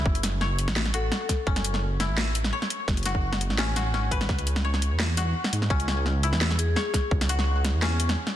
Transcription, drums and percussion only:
0.06 kick loud
0.15 closed hi-hat soft
0.23 snare medium
0.23 closed hi-hat medium
0.41 snare soft
0.59 closed hi-hat medium
0.68 snare medium
0.76 snare loud
0.85 snare medium
0.94 closed hi-hat medium
1.12 snare medium
1.29 kick medium
1.29 snare soft
1.29 closed hi-hat medium
1.47 kick loud
1.56 snare medium
1.56 closed hi-hat soft
1.64 closed hi-hat medium
1.74 snare soft
2.00 snare medium
2.00 closed hi-hat medium
2.18 snare loud
2.18 snare soft
2.35 closed hi-hat medium
2.44 snare medium
2.62 snare medium
2.70 closed hi-hat medium
2.88 kick loud
2.88 snare medium
2.97 closed hi-hat soft
3.03 snare soft
3.03 closed hi-hat soft
3.06 closed hi-hat medium
3.09 closed hi-hat soft
3.15 kick medium
3.33 snare medium
3.41 closed hi-hat medium
3.50 snare soft
3.58 snare loud
3.76 snare medium
3.76 closed hi-hat medium
3.94 snare soft
4.11 kick medium
4.11 closed hi-hat medium
4.21 snare medium
4.29 kick loud
4.29 snare soft
4.39 closed hi-hat soft
4.47 closed hi-hat medium
4.56 snare medium
4.74 snare soft
4.82 closed hi-hat medium
5.00 snare loud
5.00 snare medium
5.17 snare soft
5.17 closed hi-hat medium
5.44 snare medium
5.53 closed hi-hat medium
5.62 snare soft
5.70 kick loud
5.80 closed hi-hat soft
5.88 snare medium
6.06 snare soft
6.23 closed hi-hat medium
6.33 snare medium
6.41 snare loud
6.51 snare medium
6.59 closed hi-hat medium
6.76 snare medium
6.94 kick medium
6.94 snare medium
6.94 closed hi-hat medium
7.11 kick loud
7.21 snare medium
7.21 closed hi-hat soft
7.29 closed hi-hat medium
7.39 snare medium
7.65 snare medium
7.65 closed hi-hat medium
7.82 snare loud
7.82 snare medium
8.00 closed hi-hat medium
8.09 snare medium
8.27 snare medium

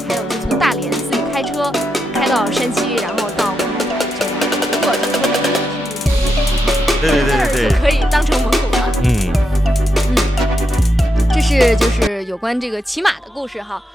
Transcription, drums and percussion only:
0.00 closed hi-hat medium
0.10 snare soft
0.10 closed hi-hat soft
0.14 closed hi-hat medium
0.17 closed hi-hat medium
0.31 snare soft
0.31 closed hi-hat medium
0.51 closed hi-hat medium
0.72 closed hi-hat medium
0.82 closed hi-hat medium
0.92 snare medium
0.92 closed hi-hat soft
0.96 closed hi-hat medium
0.99 closed hi-hat medium
1.13 snare medium
1.13 closed hi-hat medium
1.33 closed hi-hat medium
1.54 closed hi-hat medium
1.64 closed hi-hat medium
1.74 snare medium
1.74 closed hi-hat soft
1.78 closed hi-hat medium
1.81 closed hi-hat medium
1.95 snare medium
1.95 closed hi-hat medium
2.15 closed hi-hat medium
2.26 snare medium
2.36 closed hi-hat medium
2.47 closed hi-hat medium
2.57 snare medium
2.57 closed hi-hat medium
2.60 closed hi-hat medium
2.63 closed hi-hat medium
2.77 snare medium
2.77 closed hi-hat medium
2.98 snare medium
2.98 closed hi-hat medium
3.18 snare medium
3.18 closed hi-hat medium
3.29 closed hi-hat medium
3.39 snare medium
3.39 closed hi-hat soft
3.42 closed hi-hat medium
3.46 closed hi-hat medium
3.59 snare medium
3.59 closed hi-hat medium
3.80 snare medium
3.80 closed hi-hat medium
4.00 snare medium
4.00 closed hi-hat medium
4.11 closed hi-hat medium
4.21 snare medium
4.21 closed hi-hat medium
4.25 closed hi-hat medium
4.28 closed hi-hat medium
4.42 snare medium
4.42 closed hi-hat medium
4.52 snare medium
4.62 snare medium
4.62 closed hi-hat medium
4.73 snare medium
4.83 snare loud
4.83 closed hi-hat medium
4.93 snare medium
4.93 closed hi-hat medium
5.03 snare loud
5.03 closed hi-hat soft
5.07 closed hi-hat medium
5.10 snare medium
5.10 closed hi-hat medium
5.24 snare loud
5.24 closed hi-hat medium
5.34 snare medium
5.44 snare loud
5.44 closed hi-hat medium
5.55 snare medium
5.86 closed hi-hat medium
5.91 closed hi-hat medium
5.96 closed hi-hat medium
6.01 closed hi-hat medium
6.06 kick loud
6.06 closed hi-hat medium
6.06 crash loud
6.27 closed hi-hat medium
6.47 closed hi-hat medium
6.58 closed hi-hat medium
6.68 snare medium
6.68 closed hi-hat medium
6.71 closed hi-hat medium
6.74 closed hi-hat medium
6.88 snare loud
6.88 closed hi-hat medium
7.09 closed hi-hat medium
7.29 closed hi-hat medium
7.40 closed hi-hat medium
7.45 closed hi-hat medium
7.50 closed hi-hat medium
7.53 closed hi-hat medium
7.57 closed hi-hat medium
7.70 kick loud
7.70 closed hi-hat medium
7.91 closed hi-hat medium
8.11 closed hi-hat medium
8.22 closed hi-hat medium
8.32 snare medium
8.32 closed hi-hat soft
8.36 closed hi-hat medium
8.39 closed hi-hat medium
8.53 snare loud
8.53 closed hi-hat medium
8.73 snare medium
8.73 closed hi-hat medium
8.94 closed hi-hat medium
9.04 kick medium
9.04 closed hi-hat soft
9.09 closed hi-hat medium
9.14 closed hi-hat medium
9.18 closed hi-hat medium
9.21 closed hi-hat medium
9.35 kick loud
9.35 closed hi-hat medium
9.55 closed hi-hat medium
9.76 closed hi-hat medium
9.86 closed hi-hat medium
9.96 snare medium
9.96 closed hi-hat soft
10.00 closed hi-hat medium
10.03 closed hi-hat medium
10.17 snare loud
10.17 closed hi-hat medium
10.38 closed hi-hat medium
10.58 closed hi-hat medium
10.69 closed hi-hat soft
10.74 closed hi-hat medium
10.78 closed hi-hat medium
10.82 closed hi-hat medium
10.85 closed hi-hat medium
10.99 kick loud
10.99 closed hi-hat medium
11.20 closed hi-hat medium
11.40 closed hi-hat medium
11.51 closed hi-hat medium
11.61 snare medium
11.61 closed hi-hat soft
11.64 closed hi-hat medium
11.68 closed hi-hat medium
11.81 snare loud
11.81 closed hi-hat medium
12.02 snare medium
12.02 closed hi-hat medium

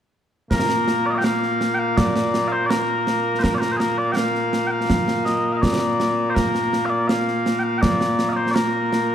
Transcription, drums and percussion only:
0.51 concert bass drum medium
0.51 snare medium
0.69 snare medium
0.88 snare medium
1.24 snare medium
1.43 snare soft
1.61 snare medium
1.98 concert bass drum medium
1.98 snare loud
2.16 snare medium
2.34 snare medium
2.71 snare medium
3.07 snare medium
3.44 concert bass drum medium
3.44 snare medium
3.62 snare medium
3.80 snare medium
4.17 snare loud
4.35 snare soft
4.53 snare medium
4.90 concert bass drum medium
4.90 snare medium
5.08 snare medium
5.26 snare medium
5.63 concert bass drum medium
5.63 snare loud
6.00 snare medium
6.36 concert bass drum medium
6.36 snare medium
6.55 snare medium
6.73 snare medium
7.09 snare medium
7.28 snare soft
7.46 snare medium
7.83 concert bass drum medium
7.83 snare loud
8.01 snare medium
8.19 snare medium
8.56 snare loud
8.93 snare medium

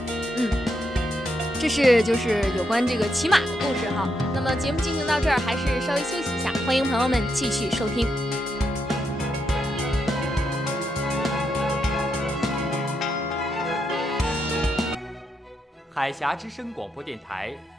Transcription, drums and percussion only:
0.08 closed hi-hat medium
0.22 closed hi-hat soft
0.37 closed hi-hat medium
0.52 kick medium
0.52 closed hi-hat soft
0.67 snare loud
0.81 closed hi-hat soft
0.96 kick medium
0.96 closed hi-hat medium
1.11 closed hi-hat medium
1.26 closed hi-hat medium
1.40 closed hi-hat medium
1.55 closed hi-hat medium
1.69 closed hi-hat medium
1.84 snare loud
1.99 closed hi-hat medium
2.14 closed hi-hat medium
2.28 closed hi-hat soft
2.43 kick loud
2.43 closed hi-hat medium
2.58 closed hi-hat soft
2.72 closed hi-hat medium
2.87 closed hi-hat soft
3.02 snare loud
3.17 closed hi-hat soft
3.32 closed hi-hat medium
3.46 closed hi-hat medium
3.61 snare medium
3.76 snare soft
3.90 high tom medium
4.05 high tom medium
4.20 mid tom medium
4.34 mid tom medium
4.49 floor tom medium
4.64 floor tom medium
4.79 kick loud
4.79 crash medium
4.94 closed hi-hat medium
5.08 closed hi-hat medium
5.23 kick medium
5.23 closed hi-hat soft
5.37 snare loud
5.52 closed hi-hat soft
5.67 kick medium
5.67 closed hi-hat medium
5.81 closed hi-hat medium
5.96 closed hi-hat medium
6.11 closed hi-hat medium
6.26 closed hi-hat medium
6.40 closed hi-hat medium
6.55 snare loud
6.70 closed hi-hat medium
6.85 closed hi-hat medium
6.99 closed hi-hat soft
7.14 kick loud
7.14 closed hi-hat medium
7.29 closed hi-hat medium
7.44 closed hi-hat medium
7.58 closed hi-hat soft
7.73 snare loud
7.87 closed hi-hat soft
8.02 kick medium
8.02 closed hi-hat medium
8.17 closed hi-hat medium
8.32 closed hi-hat medium
8.46 closed hi-hat medium
8.61 kick medium
8.61 closed hi-hat medium
8.75 closed hi-hat medium
8.90 snare loud
9.05 closed hi-hat medium
9.20 closed hi-hat medium
9.34 closed hi-hat soft
9.49 kick loud
9.49 closed hi-hat medium
9.64 closed hi-hat soft
9.79 closed hi-hat medium
9.93 kick medium
9.93 closed hi-hat soft
10.08 snare loud
10.22 closed hi-hat medium
10.37 kick medium
10.37 closed hi-hat medium
10.52 closed hi-hat medium
10.67 closed hi-hat medium
10.81 closed hi-hat medium
10.96 closed hi-hat medium
11.10 closed hi-hat medium
11.25 snare loud
11.40 closed hi-hat medium
11.55 closed hi-hat medium
11.69 closed hi-hat soft
11.84 kick loud
11.84 closed hi-hat medium
11.99 closed hi-hat medium
12.14 closed hi-hat medium
12.29 closed hi-hat soft
12.43 snare loud
12.58 closed hi-hat soft
12.73 closed hi-hat medium
12.88 closed hi-hat medium
14.20 kick loud
14.20 crash loud
14.35 closed hi-hat medium
14.49 closed hi-hat medium
14.64 kick medium
14.64 closed hi-hat medium
14.78 snare loud
14.78 tambourine medium

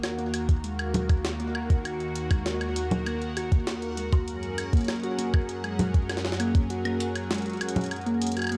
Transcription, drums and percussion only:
0.03 snare loud
0.03 closed hi-hat medium
0.03 high woodblock medium
0.19 closed hi-hat soft
0.34 closed hi-hat medium
0.34 high woodblock medium
0.49 kick loud
0.49 closed hi-hat medium
0.64 closed hi-hat medium
0.79 closed hi-hat soft
0.79 high woodblock medium
0.94 closed hi-hat medium
0.94 low conga loud
1.09 kick loud
1.09 closed hi-hat medium
1.09 high woodblock soft
1.25 snare loud
1.25 closed hi-hat soft
1.40 closed hi-hat soft
1.55 high woodblock medium
1.70 kick loud
1.70 closed hi-hat soft
1.85 closed hi-hat soft
1.85 high woodblock medium
2.00 closed hi-hat soft
2.16 closed hi-hat medium
2.31 kick loud
2.31 closed hi-hat soft
2.31 high woodblock medium
2.46 snare loud
2.46 closed hi-hat medium
2.61 closed hi-hat soft
2.61 high woodblock medium
2.76 closed hi-hat medium
2.91 closed hi-hat medium
2.91 low conga medium
3.06 closed hi-hat medium
3.06 high woodblock medium
3.22 closed hi-hat soft
3.37 closed hi-hat loud
3.37 high woodblock medium
3.52 kick loud
3.52 closed hi-hat soft
3.67 snare loud
3.67 closed hi-hat soft
3.82 closed hi-hat soft
3.97 closed hi-hat medium
4.13 kick loud
4.13 closed hi-hat soft
4.13 high woodblock soft
4.28 closed hi-hat medium
4.43 closed hi-hat soft
4.58 closed hi-hat medium
4.58 high woodblock medium
4.73 kick loud
4.73 closed hi-hat medium
4.77 closed hi-hat soft
4.81 closed hi-hat soft
4.84 snare loud
4.84 closed hi-hat soft
4.88 closed hi-hat medium
4.88 high woodblock medium
4.92 closed hi-hat soft
4.96 closed hi-hat soft
5.00 closed hi-hat soft
5.03 closed hi-hat soft
5.19 closed hi-hat medium
5.34 kick loud
5.34 high woodblock medium
5.49 closed hi-hat medium
5.64 closed hi-hat soft
5.64 high woodblock medium
5.79 closed hi-hat medium
5.79 low conga loud
5.94 kick loud
5.94 closed hi-hat soft
6.09 snare medium
6.09 closed hi-hat medium
6.09 high woodblock medium
6.17 snare medium
6.25 snare medium
6.25 closed hi-hat soft
6.32 snare medium
6.40 closed hi-hat medium
6.40 high woodblock medium
6.55 kick loud
6.55 closed hi-hat soft
6.70 closed hi-hat medium
6.85 closed hi-hat soft
6.85 high woodblock medium
7.00 closed hi-hat medium
7.16 closed hi-hat medium
7.16 high woodblock medium
7.31 snare loud
7.31 closed hi-hat medium
7.34 closed hi-hat soft
7.38 closed hi-hat soft
7.42 closed hi-hat soft
7.46 closed hi-hat soft
7.50 closed hi-hat soft
7.53 closed hi-hat soft
7.57 closed hi-hat soft
7.61 closed hi-hat medium
7.61 high woodblock medium
7.69 closed hi-hat medium
7.76 closed hi-hat medium
7.76 low conga medium
7.81 closed hi-hat soft
7.84 closed hi-hat medium
7.86 closed hi-hat soft
7.91 closed hi-hat medium
7.91 high woodblock medium
7.96 closed hi-hat soft
8.01 closed hi-hat soft
8.06 closed hi-hat soft
8.22 closed hi-hat loud
8.27 closed hi-hat medium
8.32 closed hi-hat medium
8.37 closed hi-hat soft
8.37 high woodblock soft
8.39 closed hi-hat soft
8.39 high woodblock soft
8.42 high woodblock medium
8.44 closed hi-hat soft
8.44 high woodblock medium
8.47 high woodblock medium
8.49 closed hi-hat medium
8.49 high woodblock medium

